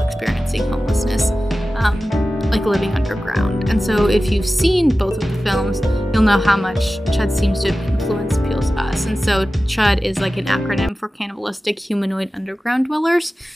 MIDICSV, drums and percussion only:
0, 0, Header, 1, 2, 480
1, 0, Start_track
1, 0, Tempo, 618557
1, 685, Time_signature, 4, 2, 24, 8
1, 8448, End_track
2, 0, Start_track
2, 0, Title_t, "Drums"
2, 204, Note_on_c, 9, 42, 91
2, 215, Note_on_c, 9, 38, 102
2, 281, Note_off_c, 9, 42, 0
2, 293, Note_off_c, 9, 38, 0
2, 446, Note_on_c, 9, 42, 69
2, 523, Note_off_c, 9, 42, 0
2, 686, Note_on_c, 9, 36, 114
2, 687, Note_on_c, 9, 42, 96
2, 764, Note_off_c, 9, 36, 0
2, 765, Note_off_c, 9, 42, 0
2, 836, Note_on_c, 9, 42, 51
2, 913, Note_off_c, 9, 42, 0
2, 924, Note_on_c, 9, 36, 89
2, 928, Note_on_c, 9, 42, 86
2, 1002, Note_off_c, 9, 36, 0
2, 1006, Note_off_c, 9, 42, 0
2, 1170, Note_on_c, 9, 42, 93
2, 1172, Note_on_c, 9, 38, 110
2, 1247, Note_off_c, 9, 42, 0
2, 1249, Note_off_c, 9, 38, 0
2, 1403, Note_on_c, 9, 36, 97
2, 1410, Note_on_c, 9, 42, 78
2, 1480, Note_off_c, 9, 36, 0
2, 1488, Note_off_c, 9, 42, 0
2, 1558, Note_on_c, 9, 42, 53
2, 1636, Note_off_c, 9, 42, 0
2, 1644, Note_on_c, 9, 42, 91
2, 1648, Note_on_c, 9, 36, 94
2, 1722, Note_off_c, 9, 42, 0
2, 1726, Note_off_c, 9, 36, 0
2, 1886, Note_on_c, 9, 42, 63
2, 1891, Note_on_c, 9, 36, 96
2, 1894, Note_on_c, 9, 38, 38
2, 1964, Note_off_c, 9, 42, 0
2, 1968, Note_off_c, 9, 36, 0
2, 1972, Note_off_c, 9, 38, 0
2, 2124, Note_on_c, 9, 42, 86
2, 2135, Note_on_c, 9, 38, 99
2, 2202, Note_off_c, 9, 42, 0
2, 2213, Note_off_c, 9, 38, 0
2, 2276, Note_on_c, 9, 36, 80
2, 2354, Note_off_c, 9, 36, 0
2, 2367, Note_on_c, 9, 42, 67
2, 2444, Note_off_c, 9, 42, 0
2, 2605, Note_on_c, 9, 42, 90
2, 2606, Note_on_c, 9, 36, 103
2, 2682, Note_off_c, 9, 42, 0
2, 2683, Note_off_c, 9, 36, 0
2, 2844, Note_on_c, 9, 36, 86
2, 2847, Note_on_c, 9, 42, 87
2, 2921, Note_off_c, 9, 36, 0
2, 2924, Note_off_c, 9, 42, 0
2, 3086, Note_on_c, 9, 42, 88
2, 3088, Note_on_c, 9, 38, 109
2, 3164, Note_off_c, 9, 42, 0
2, 3165, Note_off_c, 9, 38, 0
2, 3321, Note_on_c, 9, 36, 90
2, 3328, Note_on_c, 9, 42, 75
2, 3399, Note_off_c, 9, 36, 0
2, 3405, Note_off_c, 9, 42, 0
2, 3559, Note_on_c, 9, 42, 92
2, 3566, Note_on_c, 9, 36, 95
2, 3637, Note_off_c, 9, 42, 0
2, 3644, Note_off_c, 9, 36, 0
2, 3803, Note_on_c, 9, 42, 62
2, 3809, Note_on_c, 9, 36, 95
2, 3880, Note_off_c, 9, 42, 0
2, 3886, Note_off_c, 9, 36, 0
2, 4039, Note_on_c, 9, 42, 86
2, 4051, Note_on_c, 9, 38, 103
2, 4117, Note_off_c, 9, 42, 0
2, 4128, Note_off_c, 9, 38, 0
2, 4283, Note_on_c, 9, 42, 66
2, 4360, Note_off_c, 9, 42, 0
2, 4524, Note_on_c, 9, 42, 88
2, 4525, Note_on_c, 9, 36, 113
2, 4602, Note_off_c, 9, 42, 0
2, 4603, Note_off_c, 9, 36, 0
2, 4763, Note_on_c, 9, 36, 91
2, 4766, Note_on_c, 9, 42, 86
2, 4841, Note_off_c, 9, 36, 0
2, 4844, Note_off_c, 9, 42, 0
2, 5005, Note_on_c, 9, 42, 85
2, 5007, Note_on_c, 9, 38, 105
2, 5083, Note_off_c, 9, 42, 0
2, 5084, Note_off_c, 9, 38, 0
2, 5241, Note_on_c, 9, 36, 88
2, 5249, Note_on_c, 9, 42, 73
2, 5319, Note_off_c, 9, 36, 0
2, 5326, Note_off_c, 9, 42, 0
2, 5480, Note_on_c, 9, 42, 94
2, 5487, Note_on_c, 9, 36, 88
2, 5558, Note_off_c, 9, 42, 0
2, 5564, Note_off_c, 9, 36, 0
2, 5724, Note_on_c, 9, 42, 62
2, 5729, Note_on_c, 9, 36, 95
2, 5732, Note_on_c, 9, 38, 33
2, 5801, Note_off_c, 9, 42, 0
2, 5807, Note_off_c, 9, 36, 0
2, 5809, Note_off_c, 9, 38, 0
2, 5962, Note_on_c, 9, 42, 84
2, 5973, Note_on_c, 9, 38, 97
2, 6040, Note_off_c, 9, 42, 0
2, 6051, Note_off_c, 9, 38, 0
2, 6115, Note_on_c, 9, 36, 76
2, 6192, Note_off_c, 9, 36, 0
2, 6206, Note_on_c, 9, 42, 68
2, 6283, Note_off_c, 9, 42, 0
2, 6445, Note_on_c, 9, 36, 110
2, 6445, Note_on_c, 9, 42, 90
2, 6522, Note_off_c, 9, 42, 0
2, 6523, Note_off_c, 9, 36, 0
2, 6683, Note_on_c, 9, 36, 86
2, 6686, Note_on_c, 9, 42, 83
2, 6761, Note_off_c, 9, 36, 0
2, 6764, Note_off_c, 9, 42, 0
2, 6926, Note_on_c, 9, 42, 83
2, 6928, Note_on_c, 9, 38, 102
2, 7004, Note_off_c, 9, 42, 0
2, 7006, Note_off_c, 9, 38, 0
2, 7161, Note_on_c, 9, 36, 92
2, 7168, Note_on_c, 9, 42, 72
2, 7238, Note_off_c, 9, 36, 0
2, 7246, Note_off_c, 9, 42, 0
2, 7399, Note_on_c, 9, 42, 100
2, 7406, Note_on_c, 9, 36, 97
2, 7477, Note_off_c, 9, 42, 0
2, 7484, Note_off_c, 9, 36, 0
2, 7642, Note_on_c, 9, 42, 61
2, 7648, Note_on_c, 9, 36, 98
2, 7719, Note_off_c, 9, 42, 0
2, 7726, Note_off_c, 9, 36, 0
2, 7879, Note_on_c, 9, 42, 83
2, 7891, Note_on_c, 9, 38, 98
2, 7957, Note_off_c, 9, 42, 0
2, 7968, Note_off_c, 9, 38, 0
2, 8124, Note_on_c, 9, 42, 64
2, 8202, Note_off_c, 9, 42, 0
2, 8364, Note_on_c, 9, 42, 91
2, 8365, Note_on_c, 9, 36, 112
2, 8442, Note_off_c, 9, 42, 0
2, 8443, Note_off_c, 9, 36, 0
2, 8448, End_track
0, 0, End_of_file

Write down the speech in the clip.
experiencing homelessness. Um, like living underground. And so if you've seen both of the films, you'll know how much Chud seems to have influenced Peele's Us. And so Chud is like an acronym for cannibalistic humanoid underground dwellers.